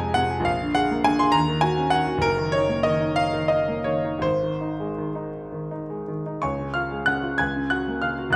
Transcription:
Already playing: F2 C3 G#4 G#5 A#5
0.00 G#3
0.14 C3 F#5
0.31 G#4
0.40 A#1
0.45 F5
0.61 D3
0.75 G#4 F#5
0.91 A#3
1.04 D3 G#5
1.19 G#4 C6
1.32 D#2 A#5
1.48 D#3
1.61 F#4 G#5
1.78 C#4
1.90 D#3 F#5
2.07 F#4
2.18 F#1 A#4
2.37 D#3
2.52 D#4 C#5
2.69 A#3
2.83 D#3 D#5
3.01 D#4
3.16 F5
3.33 D#3
3.48 D#4 D#5
3.68 A#3
3.84 D#3 C#5
4.05 D#4
4.18 G#1 C5
4.43 D#3
4.61 D#4
4.80 G#3
4.98 D#3
5.15 D#4
5.52 D#3
5.71 D#4
5.90 G#3
6.08 D#3
6.26 D#4
6.42 C#2 C#5 G#5 C#6
6.59 C#3
6.74 F4 F5 F6
6.91 G#3
7.06 C#3 F#5 F#6
7.23 F4
7.38 C#2 G#5 G#6
7.56 C#3
7.70 F#4 F#5 F#6
7.88 A#3
8.02 C#3 F5 F6
8.19 F#4
8.30 C2 F#6

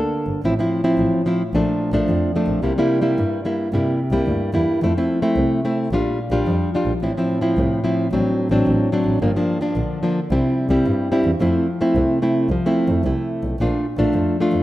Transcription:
Already playing: D3 A#3 D4 A4
0.27 G1
0.43 A1 A2 F3 C4 E4
0.59 F3 C4 E4
0.84 F3 C4 E4
0.98 A1 A2
1.26 F3 C4 E4
1.53 A#1 A#2 F3 A3 D4
1.92 A#1 F3 A3 D4
2.09 F2
2.36 F3 A3 D4
2.47 A#1
2.63 C2 C3 G3 A#3 E4
2.78 G3 A#3 E4
3.02 G3 A#3 E4
3.18 G2
3.45 G3 A#3 E4
3.72 G2 C3 G3 A#3 E4
4.11 C2 G3 A#3 E4
4.27 D2 G2
4.53 E2 G3 A#3 E4
4.82 F2 F3 A3 C4 E4
4.98 A3 C4 E4
5.22 A3 C4 E4
5.36 C2 C3
5.65 A3 C4 E4
5.91 A#1 A#2 G3 D4 F4
6.31 A#1 G3 D4 F4
6.47 F2 F3
6.75 G3 D4 F4
6.86 A#1
7.02 A1 A2 F3 C4 E4
7.18 F3 C4 E4
7.41 F3 C4 E4
7.57 C2 A2
7.84 F3 C4 E4
8.12 A1 A2 F#3 C4 D4
8.50 A1 F#3 C4 D4
8.66 A1 A2
8.92 F#3 C4 D4
9.05 A1
9.21 G1 G2 F3 A#3 D4
9.37 F3 A#3 D4
9.61 F3 A#3 D4
9.76 A#1 D3
10.03 F3 A#3 D4
10.31 C2 C3 G3 C4 E4
10.70 C2 G3 C4 E4
10.86 G2
11.12 G3 C4 E4
11.24 E2
11.40 F2 F3 A3 C4 E4
11.81 A3 C4 E4
11.95 C2 C3
12.22 A3 C4 E4
12.49 C2 F3
12.66 A3 C4 E4
12.88 F2
13.04 C2 C3 A3 C4 E4
13.44 B1
13.59 A#1 A#2 A3 D4 F4
13.98 A#1 A3 D4 F4
14.14 F2 F3
14.40 A3 D4 F4
14.52 F2

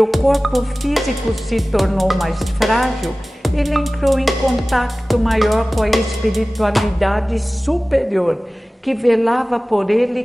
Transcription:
0.14 G1, kick, closed hi-hat
0.34 closed hi-hat
0.45 high woodblock
0.55 closed hi-hat
0.76 closed hi-hat
0.81 closed hi-hat
0.96 snare, closed hi-hat
1.17 closed hi-hat
1.28 kick
1.38 closed hi-hat
1.58 G#1, open hi-hat
1.79 kick, closed hi-hat
2.00 closed hi-hat
2.10 snare, high woodblock
2.21 closed hi-hat
2.41 kick, closed hi-hat
2.46 closed hi-hat
2.62 snare, closed hi-hat
2.83 closed hi-hat
3.03 closed hi-hat
3.24 open hi-hat
3.45 A#1, kick, closed hi-hat
3.65 closed hi-hat
3.76 high woodblock
3.86 closed hi-hat
4.07 closed hi-hat
4.12 closed hi-hat
4.28 snare, closed hi-hat
4.48 closed hi-hat
4.59 kick
4.69 closed hi-hat
4.90 open hi-hat
5.10 C2, kick, closed hi-hat
5.31 closed hi-hat
5.41 snare, high woodblock
5.52 closed hi-hat
5.72 kick, closed hi-hat
5.78 closed hi-hat
5.93 snare, closed hi-hat
6.14 closed hi-hat
6.34 closed hi-hat
6.55 open hi-hat
6.76 C2, kick, clap, floor tom

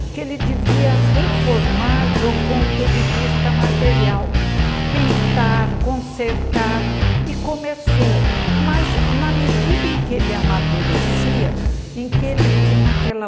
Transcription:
0.41 C1 C2
0.66 A#1 A#2, snare, open hi-hat
0.94 snare
1.14 D#1 D#2, kick
1.41 open hi-hat
1.63 C1 C2, kick
1.88 D#1 D#2, kick
2.00 F1 F2
2.13 D#1 D#2, snare, open hi-hat
2.61 A#1 A#2, kick
2.77 snare
2.87 C1 C2, kick, crash
3.11 D#1 D#2
3.61 snare, open hi-hat
3.85 C2 C3, kick
4.08 C1 C2
4.34 A#1 A#2, kick, open hi-hat
4.58 D#1 D#2, kick
4.95 C1 C2
5.08 snare, open hi-hat
5.56 C1 C2
5.81 kick, open hi-hat
6.28 C1 C2
6.52 A#1 A#2, snare, open hi-hat
7.02 G1 G2, kick
7.14 C1 C2
7.26 open hi-hat
7.87 A#1 A#2, kick
8.00 snare, open hi-hat
8.24 C1 C2, kick
8.47 F1 F2
8.73 C1 C2, kick, open hi-hat
8.97 D#1 D#2, kick
9.47 snare, open hi-hat
9.70 C2 C3, kick, snare
9.95 C1 C2
10.20 A#1 A#2, kick, open hi-hat
10.43 D#1 D#2, kick
10.80 C1 C2
10.93 snare, open hi-hat
11.41 C1 C2
11.55 snare
11.66 kick, open hi-hat
12.14 C1 C2
12.38 A#1 A#2, snare, open hi-hat
12.64 snare
12.86 D#1 D#2, kick

